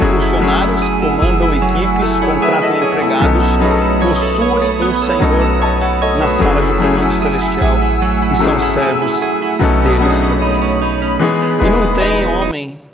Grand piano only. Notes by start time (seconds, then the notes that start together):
Already playing: A4 D#5
0.00 F#3 A3 C#4 E4 G#4
0.39 F#3 A3 C#4 E4
0.44 G#4
2.02 E4 A4
2.23 G#4 C#5
2.42 B4 E5
2.62 A4 D#5
2.82 G#4 C#5
3.02 E4 A4
3.20 F#3 B3 C#4 D#4
3.24 A4
3.60 F#3 B3 C#4 D#4
3.64 G#4
3.71 A4
5.20 F#3 B3 C#4 D#4
5.24 A4
5.62 D#5 A5
5.81 C#5 F#5
6.02 A4 D#5
6.21 F#4 B4
6.39 F#3 A3 C#4 E4
6.43 G#4
6.79 F#3 A3 C#4 E4
6.84 G#4
8.39 F#3 A3 C#4 E4
8.44 G#4
9.59 F#3 B3 C#4 D#4
9.64 A4
9.99 F#3 B3 C#4 D4
10.04 G#4
10.09 D#4
11.19 E3 G#3 B3 D#4
11.24 G#4
11.59 E3 G#3 B3 D#4 B4
11.64 G#4
12.00 D#5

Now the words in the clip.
funcionários, comandam equipes, contratam empregados, possuem um senhor na sala de comando celestial que são servos deles também. E não tem homem,